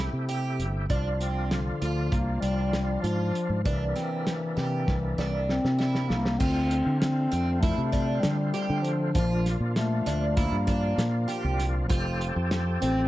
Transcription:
Already playing: C3 A3 E4 G4
0.13 C3
0.29 G4, closed hi-hat
0.59 G1, closed hi-hat
0.89 C2 F3 D4 F4, kick, closed hi-hat
1.20 C4, closed hi-hat
1.50 D3, snare, closed hi-hat
1.82 D2 F4, closed hi-hat
2.10 C2 A#3, kick, closed hi-hat
2.41 C2 G3 D4, closed hi-hat
2.73 snare, closed hi-hat
3.01 G#2 F3 F4, closed hi-hat
3.35 closed hi-hat
3.50 G#2
3.63 C2 C3 E3 A#3 D4, kick, closed hi-hat
3.67 E4
3.96 C4, snare, closed hi-hat
4.27 snare, closed hi-hat
4.57 C3 G4, snare
4.88 C2, kick, snare
5.18 C2 D4, snare
5.49 C4, snare
5.64 C3, snare
5.79 E4, snare
5.95 snare
6.03 C4
6.08 C2 A#3, snare
6.25 snare
6.39 D2 D3 A3 C4 F4, kick, crash, shaker
6.71 closed hi-hat
6.86 D3
7.00 C4, snare, closed hi-hat
7.31 F2 C4, closed hi-hat, shaker
7.60 A3 E4, kick, snare, closed hi-hat
7.78 C3
7.92 D4, kick, snare, closed hi-hat
8.21 D3 G3, snare, closed hi-hat, shaker
8.54 G4, closed hi-hat
8.70 D3
8.82 F3, closed hi-hat
9.13 A#1 A#2 F3 D4 F4, kick, closed hi-hat, shaker
9.46 snare, closed hi-hat
9.60 A#2
9.75 A3, snare, closed hi-hat
10.06 D2 D4, snare, closed hi-hat, shaker
10.36 A#3 E4, kick, closed hi-hat
10.52 G2
10.67 D4, kick, snare, closed hi-hat
10.98 A#2, snare, closed hi-hat, shaker
11.28 G4, closed hi-hat
11.44 C2
11.60 snare, closed hi-hat
11.89 F1 F3 C4 F4 G4 A4, kick, closed hi-hat, shaker
12.21 closed hi-hat
12.36 F2
12.51 snare, closed hi-hat
12.81 A1 C4, closed hi-hat, shaker

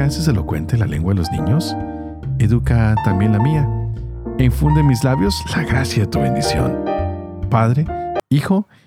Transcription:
Already playing: A#3 D4 D#4
0.08 D2
0.50 D#2
0.93 F2
1.24 G5
1.37 G2 A#3 D4 D#4 D#5
1.67 G5
1.80 D#2
2.23 C2
2.66 D2
2.97 A5
3.09 G1 A3 A#3 F4 F5
3.40 A5
3.53 A1
3.96 A#1
4.25 A3 A#3 F4
4.39 C2
4.66 A5 A#5
4.83 D2 G5
5.13 A#5
5.26 D#2
5.55 A3 A#3 F4
5.69 F2
6.12 D2 F4 A#4 D5 F5
6.43 G4 A#4 D5 G5
6.56 D#2 G3 D4 D#4 F4 G4 A#4 D#5
6.86 G4 D5 D#5 G5
6.98 F2
7.42 G2
7.86 D#2 F4 F5
8.15 G4 D5 D#5 G5

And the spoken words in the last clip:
haces elocuente la lengua de los niños, educa también la mía, e infunde en mis labios la gracia de tu bendición. Padre, Hijo